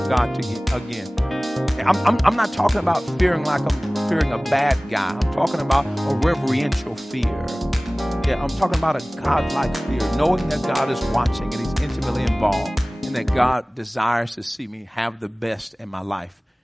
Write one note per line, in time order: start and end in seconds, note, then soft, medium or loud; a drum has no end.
0.00 0.13 G2 loud
0.00 1.15 A#3 medium
0.00 1.15 C4 medium
0.00 1.15 D#4 medium
0.00 1.16 A#4 medium
0.05 0.16 G3 medium
0.05 closed hi-hat medium
0.17 0.44 C3 medium
0.17 0.25 D#3 medium
0.17 0.37 F4 medium
0.17 kick loud
0.17 closed hi-hat soft
0.30 0.37 G3 medium
0.42 0.53 G2 medium
0.42 0.50 A#3 medium
0.42 open hi-hat loud
0.55 0.62 G3 medium
0.55 closed hi-hat medium
0.68 0.79 D#3 medium
0.68 kick loud
0.68 clap loud
0.68 closed hi-hat medium
0.81 0.85 G3 medium
0.93 0.97 A#3 medium
0.93 open hi-hat loud
1.06 1.16 G3 medium
1.06 closed hi-hat medium
1.17 1.28 C2 medium
1.17 1.25 D#3 medium
1.17 1.90 A#3 medium
1.17 1.90 C4 medium
1.17 1.91 D#4 medium
1.17 1.91 G4 medium
1.17 kick loud
1.17 closed hi-hat soft
1.31 1.41 C3 medium
1.31 1.38 G3 medium
1.31 2.01 D#4 medium
1.43 1.51 A#3 medium
1.43 open hi-hat loud
1.56 1.66 C3 loud
1.56 1.63 G3 medium
1.56 closed hi-hat medium
1.68 1.79 D#3 medium
1.68 kick loud
1.68 clap loud
1.68 closed hi-hat medium
1.81 2.15 G2 loud
1.81 1.86 G3 medium
1.93 3.16 A#3 medium
1.93 2.05 A#3 medium
1.93 3.17 C4 medium
1.93 3.17 D#4 medium
1.93 3.17 A#4 medium
1.93 open hi-hat loud
2.06 2.17 G3 medium
2.06 closed hi-hat medium
2.19 2.29 C3 loud
2.19 2.26 D#3 medium
2.19 kick loud
2.19 closed hi-hat soft
2.31 2.39 G3 medium
2.31 clap soft
2.44 2.51 D#4 medium
2.44 open hi-hat loud
2.57 2.67 G2 loud
2.57 2.68 G4 medium
2.57 closed hi-hat medium
2.69 2.74 C4 medium
2.69 kick loud
2.69 clap loud
2.69 closed hi-hat medium
2.82 2.92 G2 medium
2.82 2.87 D#3 loud
2.95 3.06 A#4 loud
2.95 open hi-hat loud
3.07 3.17 C3 loud
3.07 3.14 D#3 medium
3.07 closed hi-hat medium
3.19 3.30 C#2 loud
3.19 3.27 F3 medium
3.19 3.92 G#3 medium
3.19 3.92 C4 medium
3.19 3.93 D#4 medium
3.19 3.93 F4 medium
3.19 kick loud
3.19 closed hi-hat medium
3.33 3.43 C#3 medium
3.33 3.40 G#3 medium
3.45 3.52 C4 medium
3.45 open hi-hat loud
3.58 3.68 C#3 medium
3.58 3.65 G#3 medium
3.58 closed hi-hat medium
3.70 3.81 F3 medium
3.70 kick loud
3.70 clap loud
3.70 closed hi-hat medium
3.83 4.17 G#2 loud
3.83 3.90 C#4 medium
3.83 clap soft
3.95 5.18 G#3 medium
3.95 5.19 C4 medium
3.95 4.07 C4 medium
3.95 5.19 D#4 medium
3.95 5.19 G#4 medium
3.95 open hi-hat medium
4.09 4.19 G#3 medium
4.09 closed hi-hat medium
4.20 4.47 C#3 medium
4.20 4.28 F3 medium
4.20 4.40 F4 medium
4.20 kick loud
4.20 closed hi-hat soft
4.34 4.41 G#3 medium
4.46 4.56 G#2 medium
4.46 4.53 C4 medium
4.46 4.54 G#4 medium
4.46 open hi-hat loud
4.59 4.66 G#3 medium
4.59 4.67 G#4 medium
4.59 closed hi-hat medium
4.71 4.82 F3 medium
4.71 kick loud
4.71 clap loud
4.71 closed hi-hat medium
4.84 4.88 G#3 medium
4.96 5.01 C4 medium
4.96 open hi-hat medium
5.09 5.20 G#3 medium
5.09 closed hi-hat medium
5.21 5.32 C#2 medium
5.21 5.29 F3 medium
5.21 5.94 G#3 medium
5.21 5.94 C4 medium
5.21 5.95 D#4 medium
5.21 5.95 F4 medium
5.21 kick loud
5.21 closed hi-hat medium
5.34 5.44 C#3 medium
5.34 5.41 G#3 medium
5.47 5.54 C4 medium
5.47 open hi-hat loud
5.60 5.69 C#3 medium
5.60 5.67 G#3 medium
5.60 closed hi-hat medium
5.72 5.83 F3 medium
5.72 kick loud
5.72 clap loud
5.72 closed hi-hat medium
5.85 6.18 G#2 loud
5.85 5.92 C#4 medium
5.96 7.20 G#3 medium
5.96 7.20 C4 medium
5.96 6.08 C4 medium
5.96 7.20 D#4 medium
5.96 7.21 G#4 medium
5.96 open hi-hat medium
6.10 6.21 G#3 medium
6.10 closed hi-hat medium
6.22 6.49 C#3 medium
6.22 6.30 F3 medium
6.22 6.93 F4 medium
6.22 kick loud
6.22 closed hi-hat soft
6.35 6.42 G#3 medium
6.35 clap soft
6.47 6.58 G#2 medium
6.47 6.55 C4 medium
6.47 open hi-hat loud
6.60 6.67 G#3 medium
6.60 closed hi-hat medium
6.73 6.84 F3 medium
6.73 kick loud
6.73 clap loud
6.73 closed hi-hat soft
6.86 6.90 G#3 medium
6.98 7.02 C4 medium
6.98 open hi-hat medium
7.11 7.21 G#3 medium
7.11 closed hi-hat medium
7.22 7.33 D#2 medium
7.22 7.30 D#3 medium
7.22 7.95 G3 medium
7.22 7.96 A#3 medium
7.22 7.96 C#4 medium
7.22 7.96 F4 loud
7.22 kick loud
7.22 closed hi-hat medium
7.36 7.46 D#1 medium
7.36 7.43 F3 medium
7.48 7.56 G3 medium
7.48 open hi-hat loud
7.61 7.71 D#1 medium
7.61 7.68 F3 medium
7.61 closed hi-hat medium
7.74 7.85 D#3 medium
7.74 kick medium
7.74 clap loud
7.74 closed hi-hat medium
7.86 8.20 A#1 loud
7.86 7.94 A#3 medium
7.86 clap soft
7.98 9.21 G3 medium
7.98 8.10 G3 medium
7.98 9.22 A#3 medium
7.98 9.22 C#4 medium
7.98 9.22 G4 medium
7.98 open hi-hat medium
8.11 8.22 F3 medium
8.11 closed hi-hat medium
8.24 8.51 D#1 medium
8.24 8.31 D#3 medium
8.24 8.43 F4 medium
8.24 kick loud
8.24 closed hi-hat medium
8.37 8.44 F3 medium
8.49 8.60 A#1 medium
8.49 8.57 G3 medium
8.49 open hi-hat loud
8.62 8.69 F3 medium
8.62 closed hi-hat medium
8.74 8.86 D#3 medium
8.74 kick loud
8.74 clap loud
8.74 closed hi-hat medium
8.87 8.92 F3 medium
8.99 9.04 G3 medium
8.99 open hi-hat medium
9.12 9.23 F3 medium
9.12 closed hi-hat medium
9.24 9.35 D#2 loud
9.24 9.32 D#3 medium
9.24 9.97 G3 medium
9.24 9.97 A#3 medium
9.24 9.98 C#4 medium
9.24 9.98 F4 loud
9.24 closed hi-hat medium
9.38 9.48 D#1 medium
9.38 9.45 F3 medium
9.38 10.08 D#4 medium
9.50 9.57 G3 medium
9.50 open hi-hat loud
9.63 9.73 D#1 loud
9.63 9.70 F3 medium
9.63 closed hi-hat medium
9.75 9.86 D#3 medium
9.75 clap loud
9.75 closed hi-hat medium
9.88 10.22 A#1 loud
9.88 9.95 A#3 loud
9.99 10.61 G3 medium
9.99 10.12 G3 medium
9.99 10.61 A#3 medium
9.99 10.61 C#4 medium
9.99 10.62 G4 medium
9.99 open hi-hat medium
10.13 10.24 F3 medium
10.13 closed hi-hat medium
10.25 10.52 D#1 medium
10.25 10.33 D#3 medium
10.25 closed hi-hat medium
10.39 10.46 F3 medium
10.39 clap soft
10.50 10.61 A#1 medium
10.50 10.58 G3 medium
10.50 open hi-hat loud
10.63 10.71 F3 medium
10.63 10.73 G3 medium
10.63 10.73 A#3 medium
10.63 10.73 C#4 medium
10.63 10.73 F4 loud
10.63 closed hi-hat medium
10.76 10.87 D#3 medium
10.76 10.98 G3 medium
10.76 10.98 A#3 medium
10.76 10.98 C#4 medium
10.76 10.99 G4 medium
10.76 clap loud
10.76 closed hi-hat medium
10.89 10.93 F3 medium
11.01 11.11 D#1 loud
11.01 11.23 G3 medium
11.01 11.06 G3 medium
11.01 11.23 A#3 medium
11.01 11.24 C#4 medium
11.01 11.24 F4 medium
11.01 open hi-hat medium
11.14 11.24 A#1 loud
11.14 11.25 F3 medium
11.14 closed hi-hat medium
11.25 11.37 F2 medium
11.25 11.34 D#3 medium
11.25 11.99 G#3 medium
11.25 11.99 C4 medium
11.25 11.99 D#4 medium
11.25 12.00 G4 loud
11.25 kick loud
11.25 closed hi-hat medium
11.39 11.49 F1 medium
11.39 11.46 F3 medium
11.39 low conga medium
11.52 11.59 G3 medium
11.52 open hi-hat loud
11.64 11.74 F1 medium
11.64 11.72 F3 medium
11.64 closed hi-hat medium
11.64 high conga medium
11.77 11.88 D#3 medium
11.77 kick loud
11.77 clap loud
11.77 closed hi-hat medium
11.90 12.23 C2 medium
11.90 11.97 G#3 medium
11.90 clap soft
12.01 12.13 G3 medium
12.01 13.25 G#3 medium
12.01 13.25 C4 medium
12.01 13.26 D#4 medium
12.01 13.26 G#4 medium
12.01 open hi-hat medium
12.15 12.26 F3 medium
12.15 closed hi-hat medium
12.15 low conga medium
12.27 12.54 F1 medium
12.27 12.35 D#3 medium
12.27 12.47 F4 medium
12.27 kick loud
12.27 closed hi-hat medium
12.40 12.47 F3 medium
12.40 high conga medium
12.52 12.63 C2 medium
12.52 12.60 G3 medium
12.52 12.61 G#4 medium
12.52 open hi-hat loud
12.66 12.73 F3 medium
12.66 12.73 G#4 medium
12.66 closed hi-hat medium
12.77 12.89 D#3 medium
12.77 kick loud
12.77 clap loud
12.77 closed hi-hat medium
12.91 12.95 F3 medium
13.03 13.08 G3 medium
13.03 open hi-hat medium
13.03 high conga loud
13.16 13.27 F3 medium
13.16 closed hi-hat medium
13.27 13.38 F2 medium
13.27 13.36 D#3 medium
13.27 13.53 G#3 medium
13.27 13.53 C4 medium
13.27 13.53 D#4 medium
13.27 13.53 G4 loud
13.27 kick loud
13.27 closed hi-hat medium
13.41 13.51 F1 medium
13.41 13.48 F3 medium
13.41 low conga loud